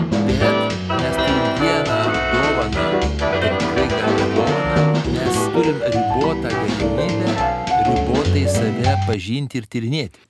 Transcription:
0.10 G#2 F3 G#3 B3 D4 E4, snare, hi-hat pedal
0.29 kick, crash
0.40 A2 E3 G3 A3 B3 C4 D4 E4 G4 B4 D5
0.69 F#2, kick, hi-hat pedal, ride
0.89 G3 C4 E4 G4 B4 E5
0.98 E2 E3 G3 B3 E4 C5, kick, ride
1.02 G3 C4
1.07 C2
1.16 A1 G3 E4 B4 C5, kick
1.21 E3 G3 C4
1.27 D2, kick, hi-hat pedal, ride
1.45 muted upright bass stroke, ride
1.56 C2 A3 C4 D4 F#4 A4 D5, kick, ride
1.60 E3
1.85 A1 A3 C4 E4 F#4 A4 E5, kick, hi-hat pedal, ride
2.03 A3 B3 C4 D#4 F#4 A4 C5, ride
2.07 D#4 F#5
2.14 B1, kick, ride
2.32 snare
2.43 C2, kick, hi-hat pedal, ride
2.61 ride
2.72 E2 D3 G3 B3 D4 E4 B4, kick, ride
2.91 G3 B3 D4 E4 F#4
3.01 D2, kick, hi-hat pedal, ride
3.19 G3 B3 D4 E4 G4 D5, ride
3.30 F#2 D3 G3 B3 D4 E4 B4, kick
3.41 A3 C4 D4 F#4 C5
3.49 D3 G3 B3 D4 E4 B4
3.59 E2 D3 G3 B3 D4 E4 B4, kick, snare, hi-hat pedal, ride
3.76 B3 D4 E4 G4 D5, kick, ride
3.80 G3
3.88 A2 E3 G3 B3 C4 E4 B4, kick, ride
4.00 C3 E3 G3 A3 C4 E4 A4
4.06 A3 B3 C4 E4 G4, snare
4.10 C3 E3 G3 A3 C4 E4 A4
4.17 G2 E3 G3 B3 C4 E4 B4, kick, hi-hat pedal, ride
4.29 C3 E3 G3 B3 C4 G4
4.36 C3 E3 G3 A3 A#3 C4 D4 E4 F4 F#4 A4, ride
4.46 D3 F#3 A#3 C4 F#4 D5, kick, snare, ride
4.50 D4 A#4
4.64 kick
4.75 D#3 A#3 C4 D4 F4 F#4, snare, hi-hat pedal
4.93 snare
5.04 D3 E3 F#3 B3, kick, crash
5.15 B2, snare
5.24 A2 F#4, snare
5.33 A2 E3 B3 D4 F#4, kick, hi-hat pedal, ride
5.38 G4
5.52 E3 F#3 B3 A#4, muted upright bass stroke
5.63 D2 B4, kick, ride
5.81 D5
5.91 A1 F#5, kick, hi-hat pedal, ride
6.10 A5, kick
6.20 C#2 E3 G3 B3 B5, kick, ride
6.50 B1 E3 B3 C#4 G4, kick, hi-hat pedal, ride
6.68 snare, ride
6.79 C2 E3 A3 A#3 D4, kick, ride
6.98 C5
7.08 A1, kick, hi-hat pedal, ride
7.27 E5, snare, ride
7.36 B1 D3 B3 C#4 A4, kick, ride
7.41 F5
7.67 C#2 F#5, kick, hi-hat pedal, ride
7.85 D3 A3 C#4, ride
7.95 D2, kick, ride
8.13 B4, snare
8.24 F#2, kick, hi-hat pedal, ride
8.45 D5
8.54 A2 C3 G3 B3 E5, kick, ride
8.83 G2 G5, kick, hi-hat pedal, ride
9.02 ride

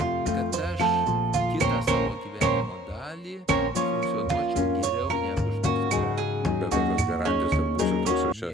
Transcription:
Already playing: F2 C3 F3 A3 C4 F4
0.00 F4, high conga
0.26 F2 F3 A3 C4 F4, high conga, maracas
0.53 C5, muted nylon-string guitar stroke, high conga, maracas
0.79 F3 A3 C4 F4 A4, high conga, claves, maracas
1.06 A#1 F3 A3 C4 F4, high conga, maracas
1.33 F4, high conga, maracas
1.60 A#1 A#3 C4 C#4 A#4 C5 C#5, high conga, claves, maracas
1.87 A#1 A#3 C4 C#4 A#4 C5 C#5, high conga, claves, maracas
2.41 A#1 A#3 C4 C#4 A#4 C5 C#5, high conga, claves, maracas
3.48 A#1 A#3 C4 C#4 A#4 C5 C#5, high conga, claves, maracas
3.75 F3 A#3 C#4 F4, high conga, maracas
4.02 high conga, claves, maracas
4.29 F3 A#3 C#4 F4, high conga, maracas
4.56 F2 A#3 C#4 F4, high conga, maracas
4.83 C#5, muted nylon-string guitar stroke, high conga, maracas
5.09 A#3 C#4 F4 A#4, high conga, claves, maracas
5.37 G#2, high conga, maracas
5.63 A#3 C#4 F4 F#4, high conga, maracas
5.90 C#3 F#3 C#4 D#4 G#4, high conga, claves, maracas
6.18 G#4, high conga, maracas
6.44 F#3 C#4 D#4 G#4, high conga, maracas
6.71 D#2 F#3 C#4 D#4 F#4 G#4, high conga, maracas
6.98 muted nylon-string guitar stroke, high conga, low conga, claves, maracas
7.25 C#4 D#4 G#4, high conga, maracas
7.51 D#2, high conga, claves, maracas
7.79 F#3 C#4 D#4 G#4 A#4, high conga, maracas
8.06 D#3 A#3 C#4 F#4, high conga, maracas

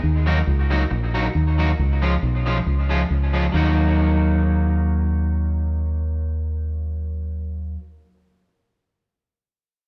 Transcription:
0.03 D#2
0.26 F#3 A#3 D#4 F#4
0.47 C#2
0.70 F#3 A#3 D#4 F#4
0.90 A#1, muted clean electric guitar stroke
1.14 F#3 A#3 D#4 F#4
1.35 D#2
1.58 F#3 A#3 D#4 F#4
1.79 C#2
2.02 F3 G#3 C#4 F4
2.22 B1
2.46 F3 G#3 C#4 F4
2.66 C#2
2.89 F3 G#3 C#4 F4
3.10 C#2
3.33 F3 G#3 C#4 F4
3.52 D#2 F#3 A#3 D#4
3.57 F#4

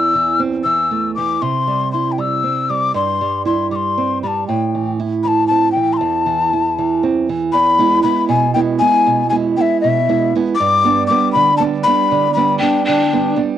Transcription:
Already playing: E2 E6
0.15 E3
0.40 C4
0.64 E3 E6
0.91 A3
1.15 E3 D6
1.42 C3 C6
1.67 G3
1.92 E4 C6
2.12 G5
2.18 G3 E6
2.44 C4
2.70 G3 D6
2.94 G2 C6
3.21 G3
3.45 E4 C6
3.71 G3 D6
3.76 C6
3.98 C4
4.23 G3 B5
4.27 A5
4.47 A2 G5
4.75 E3
5.00 E4
5.23 E3 B5
5.28 A5
5.48 C4 A5
5.72 G5
5.76 E3
5.93 C6
5.97 E2 A5
6.26 E3
6.53 E4
6.78 E3
7.03 C4
7.29 E3
7.52 E2 B5
7.79 G#3 B3 E4
8.03 G#3 B3 E4 B5
8.29 B2 G#5
8.54 G#3 B3 E4 G5
8.79 G#3 B3 E4 G#5
9.06 B2
9.29 G#3 B3 E4 G#5
9.57 G#3 B3 E4 G5
9.61 E5
9.81 B2 E5
10.09 G#3 B3 E4
10.35 G#3 B3 E4
10.55 D6
10.60 G2
10.84 G3 B3 D4
11.07 G3 B3 D4 D6
11.32 D3 B5
11.57 G3 B3 D4 A5
11.84 G3 B3 D4 B5
12.11 D3
12.34 G3 B3 D4 B5
12.59 G3 B3 D4 G5
12.84 D3 D4 G5
13.13 G3 B3 D4
13.36 G3 B3 D4

